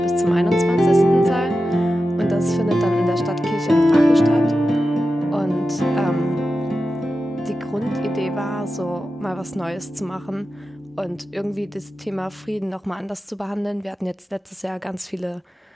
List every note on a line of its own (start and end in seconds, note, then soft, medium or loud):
0.00 1.23 F2 medium
0.00 1.01 F4 medium
0.26 1.72 F3 medium
0.51 0.76 A4 loud
0.77 1.23 C3 medium
0.77 1.75 G4 loud
1.02 1.23 A3 soft
1.25 2.68 F2 medium
1.25 2.70 F4 medium
1.50 2.69 A3 soft
1.73 3.19 F3 medium
2.22 2.68 C3 medium
2.48 2.69 A4 medium
2.71 3.20 A#2 medium
2.71 3.43 F4 loud
2.96 3.94 D4 soft
3.20 4.67 D3 medium
3.44 3.68 A4 loud
3.69 4.15 F2 medium
3.69 4.43 E4 loud
3.94 5.77 D4 medium
4.19 4.68 A#2 medium
4.44 4.68 A#3 soft
4.68 5.78 D3 medium
4.68 4.94 A#3 medium
4.96 5.74 A#3 soft
5.21 5.73 F2 medium
5.50 5.74 F4 medium
5.78 7.75 D2 medium
5.78 7.80 D3 medium
5.78 6.06 A3 medium
5.78 6.36 C4 medium
5.78 7.37 F4 medium
6.07 6.68 A3 soft
6.37 7.01 C4 medium
6.70 7.72 A3 soft
7.02 7.71 C4 soft
7.38 7.71 F4 soft
7.76 12.56 D2 medium
7.81 12.62 D3 medium
7.86 12.67 A3 medium
7.91 12.72 C4 medium
7.96 12.76 F4 soft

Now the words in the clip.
bis zum 21. sein. Und das findet dann in der Stadtkirche in Brake statt. Und ähm, die Grundidee war, so mal was Neues zu machen und irgendwie das Thema Frieden nochmal anders zu behandeln. Wir hatten jetzt letztes Jahr ganz viele